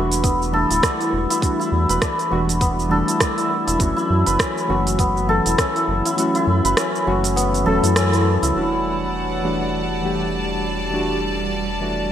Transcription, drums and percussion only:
0.12 open hi-hat, shaker
0.24 kick, open hi-hat, shaker
0.42 shaker
0.71 open hi-hat, shaker
0.83 kick, cross-stick, open hi-hat, shaker
1.01 open hi-hat, shaker
1.30 open hi-hat, shaker
1.42 kick, open hi-hat, shaker
1.61 shaker
1.89 open hi-hat, shaker
2.02 kick, cross-stick, open hi-hat, shaker
2.19 open hi-hat, shaker
2.49 open hi-hat, shaker
2.61 kick, open hi-hat, shaker
2.79 shaker
3.08 open hi-hat, shaker
3.20 kick, cross-stick, open hi-hat, shaker
3.38 open hi-hat, shaker
3.68 open hi-hat, shaker
3.80 kick, open hi-hat, shaker
3.98 shaker
4.27 open hi-hat, shaker
4.39 kick, cross-stick, open hi-hat, shaker
4.58 shaker
4.87 open hi-hat, shaker
4.99 kick, open hi-hat, shaker
5.17 shaker
5.46 open hi-hat, shaker
5.58 kick, cross-stick, open hi-hat, shaker
5.76 open hi-hat, shaker
6.06 open hi-hat, shaker
6.18 open hi-hat, shaker
6.35 open hi-hat, shaker
6.65 open hi-hat, shaker
6.77 cross-stick, open hi-hat, shaker
6.95 shaker
7.24 open hi-hat, shaker
7.37 open hi-hat, shaker
7.54 open hi-hat, shaker
7.84 open hi-hat, shaker
7.96 cross-stick, open hi-hat, shaker
8.13 open hi-hat, shaker
8.43 open hi-hat, shaker

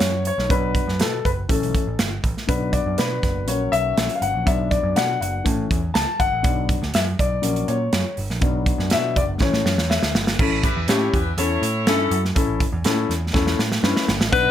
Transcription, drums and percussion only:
0.00 snare, closed hi-hat
0.25 closed hi-hat
0.39 snare
0.50 kick, closed hi-hat
0.75 kick, closed hi-hat
0.89 snare
1.00 snare, closed hi-hat
1.25 kick, closed hi-hat
1.49 kick, closed hi-hat
1.63 closed hi-hat
1.75 kick, closed hi-hat
1.99 snare, closed hi-hat
2.24 kick, closed hi-hat
2.37 snare
2.49 kick, closed hi-hat
2.73 kick, closed hi-hat
2.98 snare, closed hi-hat
3.23 kick, snare, closed hi-hat
3.48 closed hi-hat
3.73 closed hi-hat
3.98 snare, closed hi-hat
4.09 closed hi-hat
4.22 closed hi-hat
4.47 kick, closed hi-hat
4.71 kick, closed hi-hat
4.96 snare, closed hi-hat
5.22 closed hi-hat
5.46 kick, closed hi-hat
5.71 kick, closed hi-hat
5.95 snare, closed hi-hat
6.20 kick, closed hi-hat
6.44 kick, closed hi-hat
6.69 kick, closed hi-hat
6.83 snare
6.94 snare, closed hi-hat
7.19 kick, closed hi-hat
7.43 closed hi-hat
7.56 closed hi-hat
7.68 closed hi-hat
7.93 snare, closed hi-hat
8.17 open hi-hat
8.30 snare
8.42 kick, closed hi-hat
8.66 kick, closed hi-hat
8.80 snare
8.90 snare, closed hi-hat
9.16 kick, closed hi-hat
9.40 kick, snare
9.54 snare
9.66 snare
9.78 snare
9.91 snare
10.03 snare
10.15 snare
10.27 snare
10.39 kick, crash
10.64 kick, closed hi-hat
10.88 snare, closed hi-hat
11.14 kick, closed hi-hat
11.38 closed hi-hat
11.63 closed hi-hat
11.87 snare, closed hi-hat
12.11 closed hi-hat
12.25 snare
12.36 kick, closed hi-hat
12.60 kick, closed hi-hat
12.84 snare, closed hi-hat
13.10 snare, closed hi-hat
13.34 kick, snare
13.47 snare
13.59 snare
13.72 snare
13.84 snare
13.97 snare
14.08 snare
14.21 snare
14.33 kick, closed hi-hat

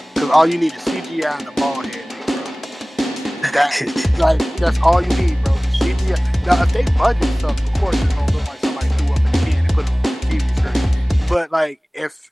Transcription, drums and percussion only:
0.16 snare, closed hi-hat, ride
0.34 closed hi-hat, ride
0.43 snare, closed hi-hat
0.52 closed hi-hat, ride
0.69 closed hi-hat, ride
0.78 snare
0.86 snare, closed hi-hat, ride
0.96 kick, snare
1.04 closed hi-hat, ride
1.22 kick, closed hi-hat, ride
1.31 snare, closed hi-hat
1.40 snare, closed hi-hat, ride
1.57 snare, closed hi-hat, ride
1.67 ride
1.75 closed hi-hat, ride
1.84 snare, closed hi-hat
1.93 closed hi-hat, ride
2.10 snare, closed hi-hat, ride
2.20 snare
2.27 snare, closed hi-hat, ride
2.37 kick, snare
2.45 snare, closed hi-hat, ride
2.54 ride
2.63 kick, closed hi-hat, open hi-hat
2.72 snare, closed hi-hat
2.81 kick, snare, closed hi-hat, ride
2.99 snare, closed hi-hat, ride
3.16 open hi-hat, ride
3.25 snare, closed hi-hat
3.87 snare
3.96 snare
4.05 kick, closed hi-hat, ride
4.14 snare
4.22 closed hi-hat, ride
4.40 snare, closed hi-hat, ride
4.49 ride
4.57 closed hi-hat, ride
4.66 snare, closed hi-hat
4.75 closed hi-hat, ride
4.84 closed hi-hat
4.93 kick, snare, closed hi-hat, ride
5.02 snare
5.10 snare, closed hi-hat, ride
5.19 kick, snare
5.28 closed hi-hat
5.46 kick, closed hi-hat, open hi-hat
5.55 snare
5.63 closed hi-hat, ride
5.81 snare, closed hi-hat, ride
5.98 open hi-hat, ride
6.07 snare, closed hi-hat
6.16 closed hi-hat, ride
6.25 closed hi-hat
6.34 kick, closed hi-hat, ride
6.43 snare
6.51 snare, closed hi-hat, ride
6.61 kick, snare
6.69 closed hi-hat, ride
6.87 kick, closed hi-hat, ride
6.96 snare
7.04 closed hi-hat, ride
7.21 snare, closed hi-hat, ride
7.30 ride
7.40 closed hi-hat, ride
7.49 snare, closed hi-hat
7.58 closed hi-hat, ride
7.67 closed hi-hat
7.75 kick, snare, closed hi-hat, ride
7.84 snare
7.92 snare, closed hi-hat, ride
8.01 kick, snare
8.10 snare, closed hi-hat, ride
8.19 ride
8.28 kick, closed hi-hat, open hi-hat
8.37 snare
8.46 closed hi-hat, ride
8.63 snare, closed hi-hat, ride
8.81 open hi-hat, ride
8.90 snare, closed hi-hat
8.99 closed hi-hat, ride
9.08 closed hi-hat
9.16 kick, closed hi-hat, ride
9.25 snare
9.33 snare, closed hi-hat, ride
9.42 kick, snare
9.52 closed hi-hat, ride
9.69 kick, closed hi-hat, ride
9.78 snare
9.86 closed hi-hat, ride
10.04 snare, closed hi-hat, ride
10.13 ride
10.22 closed hi-hat, ride
10.31 snare, closed hi-hat
10.39 closed hi-hat, ride
10.49 closed hi-hat
10.57 kick, snare, closed hi-hat, ride
10.66 snare
10.75 snare, closed hi-hat, ride
10.84 kick, snare
10.93 closed hi-hat
11.10 kick, closed hi-hat, open hi-hat
11.19 snare
11.27 closed hi-hat, ride

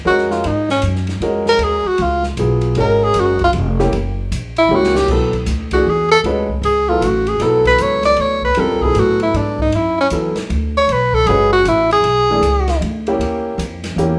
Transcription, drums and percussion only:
0.18 snare
0.31 snare
0.44 ride
0.69 snare
0.82 hi-hat pedal, ride
0.95 snare
1.07 snare, ride
1.22 ride
1.46 snare
1.59 ride
1.98 ride
2.23 snare
2.37 hi-hat pedal, ride
2.61 ride
2.75 ride
3.14 hi-hat pedal, ride
3.39 kick, ride
3.53 ride
3.79 snare
3.93 ride
4.32 hi-hat pedal, ride
4.56 ride
4.83 snare
4.95 snare
5.08 kick, crash
5.33 kick, ride
5.46 snare, hi-hat pedal, ride
5.71 kick, ride
6.24 ride
6.49 kick
6.63 ride
7.02 hi-hat pedal, ride
7.27 ride
7.40 snare, ride
7.65 kick, ride
7.78 hi-hat pedal, ride
8.03 snare, ride
8.16 ride
8.42 kick
8.55 ride
8.81 kick
8.95 hi-hat pedal, ride
9.20 ride
9.34 ride
9.59 kick
9.72 ride
10.10 hi-hat pedal, ride
10.36 snare, ride
10.50 ride
10.89 ride
11.13 kick
11.27 ride
11.65 hi-hat pedal, ride
11.91 ride
12.04 ride
12.43 hi-hat pedal, ride
12.68 snare, ride
12.82 ride
13.07 ride
13.21 ride
13.59 hi-hat pedal, ride
13.84 snare, ride
13.98 hi-hat pedal

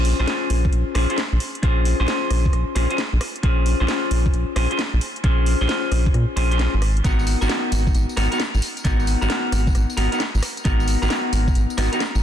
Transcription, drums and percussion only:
0.05 open hi-hat
0.28 snare, closed hi-hat
0.50 open hi-hat
0.65 kick
0.73 closed hi-hat
0.95 cross-stick, open hi-hat
1.10 closed hi-hat
1.18 snare, closed hi-hat
1.40 open hi-hat
1.55 closed hi-hat
1.63 kick, closed hi-hat
1.85 open hi-hat
2.08 snare, closed hi-hat
2.31 cross-stick, open hi-hat
2.46 kick
2.53 cross-stick, closed hi-hat
2.76 open hi-hat
2.90 closed hi-hat
2.98 snare, closed hi-hat
3.21 cross-stick, open hi-hat
3.36 closed hi-hat
3.43 kick, closed hi-hat
3.66 open hi-hat
3.88 snare, closed hi-hat
4.11 open hi-hat
4.26 kick
4.34 closed hi-hat
4.56 cross-stick, open hi-hat
4.71 closed hi-hat
4.79 snare, closed hi-hat
5.01 open hi-hat
5.16 closed hi-hat
5.24 kick, closed hi-hat
5.46 open hi-hat
5.69 snare, closed hi-hat
5.92 cross-stick, open hi-hat
6.06 kick
6.14 cross-stick, closed hi-hat
6.37 open hi-hat
6.52 closed hi-hat
6.59 snare, closed hi-hat
6.82 cross-stick, open hi-hat
6.97 closed hi-hat
7.04 kick, closed hi-hat, tambourine
7.19 tambourine
7.27 open hi-hat, tambourine
7.42 tambourine
7.49 snare, closed hi-hat, tambourine
7.72 open hi-hat, tambourine
7.87 kick, tambourine
7.95 closed hi-hat, tambourine
8.09 tambourine
8.17 cross-stick, open hi-hat, tambourine
8.32 closed hi-hat, tambourine
8.40 snare, closed hi-hat, tambourine
8.54 tambourine
8.62 open hi-hat, tambourine
8.77 closed hi-hat, tambourine
8.85 kick, closed hi-hat, tambourine
8.99 tambourine
9.07 open hi-hat, tambourine
9.22 tambourine
9.30 snare, closed hi-hat, tambourine
9.52 cross-stick, open hi-hat, tambourine
9.67 kick, tambourine
9.75 cross-stick, closed hi-hat, tambourine
9.90 tambourine
9.97 open hi-hat, tambourine
10.12 closed hi-hat, tambourine
10.20 snare, closed hi-hat, tambourine
10.35 tambourine
10.43 cross-stick, open hi-hat, tambourine
10.57 closed hi-hat, tambourine
10.65 kick, closed hi-hat, tambourine
10.80 tambourine
10.88 open hi-hat, tambourine
11.02 tambourine
11.10 snare, closed hi-hat, tambourine
11.33 open hi-hat, tambourine
11.48 kick, tambourine
11.55 closed hi-hat, tambourine
11.70 tambourine
11.78 cross-stick, open hi-hat, tambourine
11.93 closed hi-hat, tambourine
12.00 snare, closed hi-hat, tambourine
12.15 tambourine

